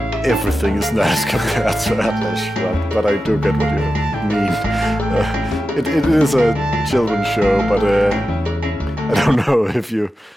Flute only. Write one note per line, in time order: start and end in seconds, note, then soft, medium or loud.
0.82 0.88 F5 medium
1.00 1.36 A5 loud
1.34 1.54 G5 medium
1.52 1.86 F5 medium
1.86 1.92 F5 medium
2.04 2.87 G5 loud
3.61 3.77 F5 medium
3.79 3.95 A5 medium
3.97 4.15 A5 loud
4.14 4.31 G5 loud
4.32 4.63 F5 loud
4.66 4.98 F5 loud
5.01 5.66 G5 medium
6.39 6.55 F5 loud
6.56 6.88 A5 loud
6.92 6.98 G5 medium
7.08 7.40 F5 medium
7.43 7.79 F5 loud
7.78 8.46 G5 medium
9.16 9.22 F5 loud